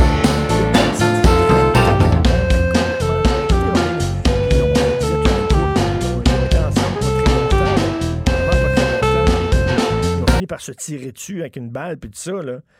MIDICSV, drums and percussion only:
0, 0, Header, 1, 2, 480
1, 0, Start_track
1, 0, Tempo, 501672
1, 230, Time_signature, 4, 2, 24, 8
1, 9951, End_track
2, 0, Start_track
2, 0, Title_t, "Drums"
2, 0, Note_on_c, 9, 54, 49
2, 95, Note_off_c, 9, 54, 0
2, 227, Note_on_c, 9, 42, 85
2, 231, Note_on_c, 9, 54, 103
2, 232, Note_on_c, 9, 38, 117
2, 240, Note_on_c, 9, 62, 26
2, 323, Note_off_c, 9, 42, 0
2, 326, Note_off_c, 9, 54, 0
2, 328, Note_off_c, 9, 38, 0
2, 336, Note_off_c, 9, 62, 0
2, 469, Note_on_c, 9, 54, 55
2, 470, Note_on_c, 9, 62, 35
2, 471, Note_on_c, 9, 42, 73
2, 565, Note_off_c, 9, 54, 0
2, 566, Note_off_c, 9, 42, 0
2, 566, Note_off_c, 9, 62, 0
2, 587, Note_on_c, 9, 63, 72
2, 683, Note_off_c, 9, 63, 0
2, 708, Note_on_c, 9, 62, 26
2, 708, Note_on_c, 9, 63, 59
2, 709, Note_on_c, 9, 42, 97
2, 716, Note_on_c, 9, 38, 117
2, 716, Note_on_c, 9, 54, 94
2, 803, Note_off_c, 9, 62, 0
2, 803, Note_off_c, 9, 63, 0
2, 805, Note_off_c, 9, 42, 0
2, 811, Note_off_c, 9, 54, 0
2, 812, Note_off_c, 9, 38, 0
2, 824, Note_on_c, 9, 64, 83
2, 920, Note_off_c, 9, 64, 0
2, 951, Note_on_c, 9, 54, 58
2, 952, Note_on_c, 9, 42, 67
2, 952, Note_on_c, 9, 62, 32
2, 952, Note_on_c, 9, 64, 67
2, 1047, Note_off_c, 9, 54, 0
2, 1048, Note_off_c, 9, 42, 0
2, 1048, Note_off_c, 9, 62, 0
2, 1048, Note_off_c, 9, 64, 0
2, 1186, Note_on_c, 9, 54, 79
2, 1187, Note_on_c, 9, 36, 92
2, 1194, Note_on_c, 9, 38, 54
2, 1195, Note_on_c, 9, 63, 51
2, 1281, Note_off_c, 9, 54, 0
2, 1283, Note_off_c, 9, 36, 0
2, 1290, Note_off_c, 9, 38, 0
2, 1290, Note_off_c, 9, 63, 0
2, 1429, Note_on_c, 9, 48, 76
2, 1433, Note_on_c, 9, 62, 33
2, 1444, Note_on_c, 9, 54, 47
2, 1524, Note_off_c, 9, 48, 0
2, 1528, Note_off_c, 9, 62, 0
2, 1540, Note_off_c, 9, 54, 0
2, 1672, Note_on_c, 9, 47, 87
2, 1672, Note_on_c, 9, 54, 102
2, 1768, Note_off_c, 9, 47, 0
2, 1768, Note_off_c, 9, 54, 0
2, 1787, Note_on_c, 9, 63, 79
2, 1792, Note_on_c, 9, 45, 87
2, 1883, Note_off_c, 9, 63, 0
2, 1888, Note_off_c, 9, 45, 0
2, 1910, Note_on_c, 9, 62, 36
2, 1910, Note_on_c, 9, 64, 73
2, 1916, Note_on_c, 9, 43, 97
2, 1921, Note_on_c, 9, 54, 46
2, 2006, Note_off_c, 9, 62, 0
2, 2006, Note_off_c, 9, 64, 0
2, 2012, Note_off_c, 9, 43, 0
2, 2017, Note_off_c, 9, 54, 0
2, 2031, Note_on_c, 9, 43, 102
2, 2127, Note_off_c, 9, 43, 0
2, 2148, Note_on_c, 9, 42, 78
2, 2150, Note_on_c, 9, 36, 108
2, 2153, Note_on_c, 9, 38, 105
2, 2244, Note_off_c, 9, 42, 0
2, 2246, Note_off_c, 9, 36, 0
2, 2248, Note_off_c, 9, 38, 0
2, 2394, Note_on_c, 9, 42, 65
2, 2396, Note_on_c, 9, 36, 83
2, 2489, Note_off_c, 9, 42, 0
2, 2491, Note_off_c, 9, 36, 0
2, 2626, Note_on_c, 9, 42, 98
2, 2633, Note_on_c, 9, 38, 112
2, 2721, Note_off_c, 9, 42, 0
2, 2728, Note_off_c, 9, 38, 0
2, 2870, Note_on_c, 9, 42, 59
2, 2965, Note_off_c, 9, 42, 0
2, 3106, Note_on_c, 9, 36, 79
2, 3108, Note_on_c, 9, 42, 72
2, 3115, Note_on_c, 9, 38, 99
2, 3202, Note_off_c, 9, 36, 0
2, 3204, Note_off_c, 9, 42, 0
2, 3210, Note_off_c, 9, 38, 0
2, 3340, Note_on_c, 9, 42, 60
2, 3347, Note_on_c, 9, 36, 82
2, 3435, Note_off_c, 9, 42, 0
2, 3443, Note_off_c, 9, 36, 0
2, 3588, Note_on_c, 9, 38, 99
2, 3588, Note_on_c, 9, 42, 77
2, 3683, Note_off_c, 9, 38, 0
2, 3683, Note_off_c, 9, 42, 0
2, 3825, Note_on_c, 9, 42, 62
2, 3921, Note_off_c, 9, 42, 0
2, 4066, Note_on_c, 9, 42, 78
2, 4070, Note_on_c, 9, 36, 98
2, 4071, Note_on_c, 9, 38, 102
2, 4162, Note_off_c, 9, 42, 0
2, 4165, Note_off_c, 9, 36, 0
2, 4166, Note_off_c, 9, 38, 0
2, 4310, Note_on_c, 9, 42, 73
2, 4314, Note_on_c, 9, 36, 81
2, 4406, Note_off_c, 9, 42, 0
2, 4410, Note_off_c, 9, 36, 0
2, 4544, Note_on_c, 9, 42, 97
2, 4551, Note_on_c, 9, 38, 109
2, 4640, Note_off_c, 9, 42, 0
2, 4647, Note_off_c, 9, 38, 0
2, 4791, Note_on_c, 9, 42, 56
2, 4887, Note_off_c, 9, 42, 0
2, 5026, Note_on_c, 9, 36, 85
2, 5026, Note_on_c, 9, 42, 82
2, 5033, Note_on_c, 9, 38, 96
2, 5122, Note_off_c, 9, 36, 0
2, 5122, Note_off_c, 9, 42, 0
2, 5128, Note_off_c, 9, 38, 0
2, 5258, Note_on_c, 9, 42, 59
2, 5267, Note_on_c, 9, 36, 84
2, 5354, Note_off_c, 9, 42, 0
2, 5362, Note_off_c, 9, 36, 0
2, 5509, Note_on_c, 9, 38, 96
2, 5509, Note_on_c, 9, 42, 85
2, 5605, Note_off_c, 9, 38, 0
2, 5605, Note_off_c, 9, 42, 0
2, 5748, Note_on_c, 9, 42, 57
2, 5843, Note_off_c, 9, 42, 0
2, 5985, Note_on_c, 9, 42, 84
2, 5988, Note_on_c, 9, 36, 104
2, 5990, Note_on_c, 9, 38, 113
2, 6081, Note_off_c, 9, 42, 0
2, 6084, Note_off_c, 9, 36, 0
2, 6086, Note_off_c, 9, 38, 0
2, 6229, Note_on_c, 9, 42, 65
2, 6234, Note_on_c, 9, 36, 85
2, 6325, Note_off_c, 9, 42, 0
2, 6330, Note_off_c, 9, 36, 0
2, 6467, Note_on_c, 9, 42, 91
2, 6474, Note_on_c, 9, 38, 120
2, 6562, Note_off_c, 9, 42, 0
2, 6569, Note_off_c, 9, 38, 0
2, 6711, Note_on_c, 9, 42, 64
2, 6806, Note_off_c, 9, 42, 0
2, 6947, Note_on_c, 9, 36, 95
2, 6949, Note_on_c, 9, 42, 76
2, 6955, Note_on_c, 9, 38, 93
2, 7042, Note_off_c, 9, 36, 0
2, 7045, Note_off_c, 9, 42, 0
2, 7051, Note_off_c, 9, 38, 0
2, 7177, Note_on_c, 9, 42, 57
2, 7187, Note_on_c, 9, 36, 81
2, 7273, Note_off_c, 9, 42, 0
2, 7282, Note_off_c, 9, 36, 0
2, 7313, Note_on_c, 9, 38, 36
2, 7408, Note_off_c, 9, 38, 0
2, 7432, Note_on_c, 9, 38, 107
2, 7432, Note_on_c, 9, 42, 94
2, 7528, Note_off_c, 9, 38, 0
2, 7528, Note_off_c, 9, 42, 0
2, 7666, Note_on_c, 9, 42, 55
2, 7761, Note_off_c, 9, 42, 0
2, 7905, Note_on_c, 9, 42, 82
2, 7910, Note_on_c, 9, 36, 113
2, 7910, Note_on_c, 9, 38, 118
2, 8001, Note_off_c, 9, 42, 0
2, 8005, Note_off_c, 9, 36, 0
2, 8005, Note_off_c, 9, 38, 0
2, 8153, Note_on_c, 9, 42, 72
2, 8155, Note_on_c, 9, 36, 87
2, 8248, Note_off_c, 9, 42, 0
2, 8251, Note_off_c, 9, 36, 0
2, 8386, Note_on_c, 9, 42, 91
2, 8393, Note_on_c, 9, 38, 110
2, 8482, Note_off_c, 9, 42, 0
2, 8489, Note_off_c, 9, 38, 0
2, 8635, Note_on_c, 9, 42, 57
2, 8731, Note_off_c, 9, 42, 0
2, 8869, Note_on_c, 9, 36, 86
2, 8875, Note_on_c, 9, 42, 86
2, 8881, Note_on_c, 9, 38, 107
2, 8964, Note_off_c, 9, 36, 0
2, 8970, Note_off_c, 9, 42, 0
2, 8977, Note_off_c, 9, 38, 0
2, 9109, Note_on_c, 9, 42, 65
2, 9110, Note_on_c, 9, 36, 79
2, 9204, Note_off_c, 9, 42, 0
2, 9206, Note_off_c, 9, 36, 0
2, 9242, Note_on_c, 9, 38, 34
2, 9338, Note_off_c, 9, 38, 0
2, 9358, Note_on_c, 9, 38, 99
2, 9358, Note_on_c, 9, 42, 86
2, 9454, Note_off_c, 9, 38, 0
2, 9454, Note_off_c, 9, 42, 0
2, 9591, Note_on_c, 9, 42, 58
2, 9687, Note_off_c, 9, 42, 0
2, 9833, Note_on_c, 9, 36, 94
2, 9834, Note_on_c, 9, 42, 79
2, 9834, Note_on_c, 9, 54, 90
2, 9839, Note_on_c, 9, 38, 99
2, 9929, Note_off_c, 9, 36, 0
2, 9930, Note_off_c, 9, 42, 0
2, 9930, Note_off_c, 9, 54, 0
2, 9934, Note_off_c, 9, 38, 0
2, 9951, End_track
0, 0, End_of_file